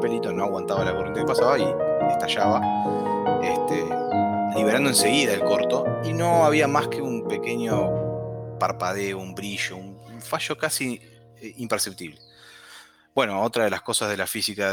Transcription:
0.00 0.31 F3 soft
0.00 0.32 A#3 soft
0.00 0.32 G#4 soft
0.00 0.36 D5 medium
0.35 0.72 F3 soft
0.35 0.72 A#3 soft
0.35 0.72 G#4 soft
0.76 1.16 D#2 medium
0.76 1.38 A#4 medium
1.18 1.55 D#3 soft
1.18 1.55 A#3 soft
1.18 1.55 F#4 soft
1.38 1.59 B4 medium
1.59 1.96 D#3 soft
1.59 1.97 A#3 soft
1.59 1.97 F#4 soft
1.59 1.79 C#5 medium
1.80 2.00 D#5 medium
2.00 2.38 D#3 soft
2.00 2.38 A#3 soft
2.00 2.39 F#4 soft
2.00 2.42 F5 medium
2.42 2.83 G#2 medium
2.42 2.63 F#5 medium
2.62 3.05 G#5 medium
2.85 3.22 D#3 soft
2.85 3.23 B3 soft
2.85 3.23 G#4 soft
3.06 3.26 A#5 medium
3.26 3.64 D#3 soft
3.26 3.65 B3 soft
3.26 3.65 G#4 soft
3.26 3.47 F#5 medium
3.48 3.90 G#5 medium
3.70 4.07 D#3 soft
3.70 4.07 B3 soft
3.70 4.07 G#4 soft
3.91 4.11 F#5 medium
4.11 4.53 G#2 medium
4.11 4.32 F5 medium
4.33 4.54 F5 medium
4.55 4.94 F3 soft
4.55 4.94 B3 soft
4.55 4.94 G#4 soft
4.55 4.98 C#5 medium
4.98 5.38 F3 soft
4.98 5.38 B3 soft
4.98 5.38 G#4 soft
4.98 5.41 F5 medium
5.41 5.82 F3 soft
5.41 5.82 B3 soft
5.41 5.82 G#4 soft
5.41 5.85 D#5 medium
5.85 6.30 A#2 soft
5.85 7.24 D5 medium
6.31 6.73 F3 soft
6.31 6.73 A#3 soft
6.31 6.74 G#4 soft
6.78 7.21 F3 soft
6.78 7.21 A#3 soft
6.78 7.21 G#4 soft
7.25 7.67 F3 soft
7.25 7.68 A#3 soft
7.25 7.68 G#4 soft
7.70 12.29 D#2 soft
7.70 12.30 A#2 soft
7.70 12.30 F#3 soft
7.70 12.30 A#3 soft
7.70 12.31 D#4 soft
7.70 12.31 F#4 soft
7.70 12.31 D#5 soft

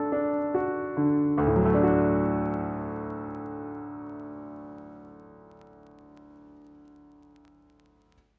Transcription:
0.00 1.30 D2 soft
0.00 0.12 D4 soft
0.00 0.54 F#4 soft
0.00 1.40 A4 soft
0.12 0.80 D4 soft
0.54 1.21 F#4 soft
0.97 1.37 D3 soft
1.38 6.33 D2 soft
1.47 6.43 A2 soft
1.56 6.52 F#3 soft
1.65 6.61 A3 soft
1.74 6.70 D4 soft
1.83 6.79 F#4 soft

